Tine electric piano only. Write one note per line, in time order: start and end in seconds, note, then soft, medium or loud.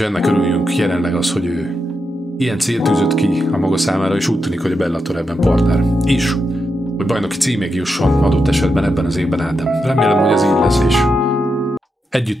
0.17 2.75 F3 medium
0.17 2.76 A#3 soft
0.17 2.77 C4 medium
0.23 2.78 C#4 medium
0.23 2.79 G#4 medium
2.78 2.88 D#3 soft
2.78 5.38 B3 medium
2.78 5.39 C#4 medium
2.84 5.40 E3 medium
2.84 5.40 D#4 medium
2.84 5.41 G#4 medium
5.39 7.97 F3 medium
5.39 7.98 A#3 medium
5.39 7.99 C4 medium
5.44 8.00 C#4 medium
5.44 8.01 G#4 medium
7.99 9.93 E3 medium
7.99 9.94 B3 medium
8.03 9.96 D#3 medium
8.03 9.95 C#4 medium
8.03 9.97 G#4 medium
9.66 9.97 E5 medium
9.98 10.18 F#4 soft
9.98 10.32 G#4 medium
9.98 10.17 D#5 soft
9.98 10.17 F#5 medium
10.18 10.31 E4 soft
10.18 10.31 C#5 medium
10.18 10.31 G#5 medium
10.29 10.50 D#4 soft
10.29 10.64 F#4 medium
10.29 10.50 B4 medium
10.29 10.62 A#5 medium
10.51 10.82 B3 soft
10.51 10.82 G#4 medium
10.62 11.09 C#3 soft
10.62 11.10 G#3 soft
10.62 11.10 C4 medium
10.62 10.93 F4 medium
10.94 11.77 G#4 medium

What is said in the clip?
ennek örüljünk jelenleg az, hogy ő ilyen célt tűzött ki a maga számára, és úgy tűnik, hogy a Bellator ebben partner. Is, hogy bajnoki címig jusson adott esetben ebben az évben Ádám. Remélem, hogy ez így lesz, és együtt